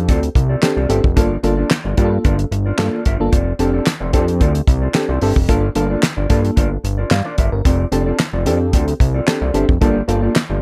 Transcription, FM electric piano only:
Already playing: C4 D4 G4 A4
0.62 C4 D4 G4 A4
0.89 C4 D4 G4 A4
1.16 A#3 D4 F4 A4
1.43 A#3 D4 F4 A4
1.97 A#3 D4 F4 G4
2.05 A4
2.78 A#3 D4 F4 A4
3.20 A#3 D4 F4 A4
3.59 C4 D4 G4 A4
4.13 C4 D4 G4 A4
4.94 C4 D4 G4 A4
5.22 C4 D4 G4 A4
5.49 A#3 D4 F4 A4
5.76 A#3 D4 F4 A4
6.30 A#3 D4 F4 A4
7.11 F5
7.25 D5
7.52 A#4
7.92 C4 D4 G4 A4
8.46 C4 D4 G4 A4
9.27 C4 D4 G4 A4
9.54 C4 D4 G4 A4
9.81 A#3 D4 F4 A4
10.08 A#3 D4 F4 A4

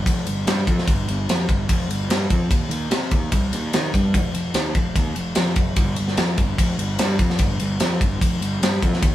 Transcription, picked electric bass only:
0.06 F1
0.27 G1
0.46 G2
0.67 F2
0.88 G1
1.08 G1
1.29 F2
1.49 G1
1.70 F1
1.89 G1
2.10 G2
2.31 F2
2.51 D#2
2.70 D#2
2.90 C3
3.12 D#2
3.32 C2
3.53 D#2
3.74 D#3
3.94 G2
4.15 F1
4.34 F1
4.55 D#2
4.75 F1
4.96 D#2
5.17 F1
5.37 F2
5.56 F#1
5.77 G1
5.98 G1
6.18 F2
6.38 G1
6.58 F1
6.79 G1
7.00 G2
7.20 F2
7.40 G1
7.60 G1
7.81 F2
8.01 G1
8.22 F1
8.41 G1
8.61 G2
8.83 F2
9.03 D#2

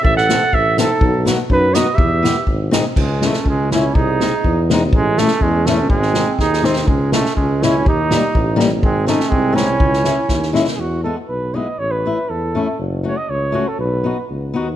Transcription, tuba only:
0.05 A1
0.53 A1
1.01 B1
1.49 F#2
1.98 E2
2.47 G#1
2.97 C#2
3.45 C#2
3.95 C2
4.44 E2
4.92 A1
5.41 E2
5.90 G#1
6.39 D#2
6.87 C#2
7.37 C#2
7.86 D#2
8.35 A1
8.82 G#1
9.32 C2
9.80 C#2
10.29 D#2
10.78 E2
11.29 B1
11.79 A1
12.30 E2
12.79 F#1
13.29 C#2
13.79 B1
14.30 C#2
14.56 D#2

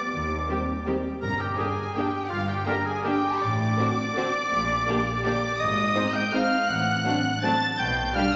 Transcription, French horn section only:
0.50 C4 G4
0.89 C4 G4
1.59 D4 G4
1.98 D4 G4
2.69 D4 G4
3.07 D4 G4
3.80 C4 F#4
4.16 C4 F#4
4.89 A#3 G4
5.24 A#3 G4
5.94 C4 D#4
6.33 C4 D#4
7.05 C4 D4
7.42 C4 D4
8.16 G3 D4

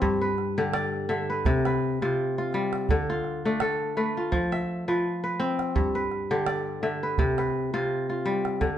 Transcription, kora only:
Already playing: A3 C4 B4
0.02 G2
0.21 B4
0.58 D3 G4
0.74 D5
1.09 D3 E5
1.30 B4
1.46 C3
1.66 B4
2.02 C3 F4
2.38 F4
2.54 G3
2.90 D3
3.10 F4
3.45 A3 D4
3.61 A4
3.97 A3 B4
4.17 F4
4.32 F3
4.52 E5
4.88 F3 B4
5.24 B4
5.40 C4
5.76 G2
5.95 B4
6.31 D3 G4
6.47 D5
6.83 D3 E5
7.03 B4
7.19 C3
7.39 B4
7.74 C3 F4
8.10 F4
8.26 G3
8.61 D3

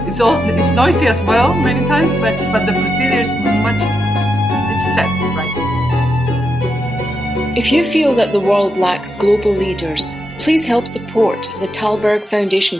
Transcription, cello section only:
Already playing: F2
0.23 F2
1.26 F#2
2.39 F#2
3.45 G#2
4.49 F#2
5.55 E2
6.62 D2
7.70 D2
8.80 C#2
9.97 F#2
11.17 F#2

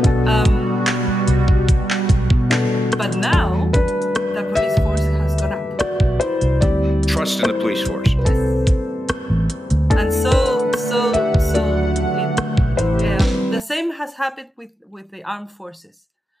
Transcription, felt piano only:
0.03 B2 B3 D4 F#4 A4
2.50 B2 B3 D4 F#4 A4
3.32 G3 A3 D4 F#4 A4
3.73 D4 B4
4.55 G4 E5
5.79 F#4 D5
6.20 E4 C5
6.61 G3 C4 E4 G4 D5
7.43 E4 C5
8.18 B4
8.25 C4 A4
9.90 E3 A3 D4 A4
10.31 D4 B4
11.13 G4 E5
11.54 F#3 A3 D4 F#4 D5
12.77 E4 C5
13.19 G3 C4 B4

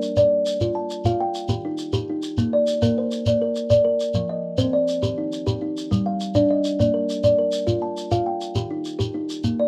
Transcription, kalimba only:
Already playing: A#4 D5
0.17 D5
0.61 F4
0.75 A5
1.06 F4 F5
1.21 G5
1.49 D#3 G4
1.65 D#4
1.93 G4
2.10 D#4
2.38 A#3
2.53 D5
2.82 A#3 A#4
2.98 C5
3.27 A#3 D5
3.42 A#4
3.70 D5
3.85 A#4
4.15 F3
4.29 D#5
4.58 C4 C5
4.73 D5
5.02 D#3 G4
5.18 D#4
5.47 G4
5.62 D#4
5.91 G3
6.06 F5
6.35 D4 D5
6.51 D#5
6.79 A#3 D5
6.94 A#4
7.24 D5
7.38 A#4
7.67 F4
7.82 A5
8.11 F4 F5
8.26 G5
8.56 D#3 G4
8.71 D#4
8.99 G4
9.14 D#4
9.44 A#3
9.60 D5

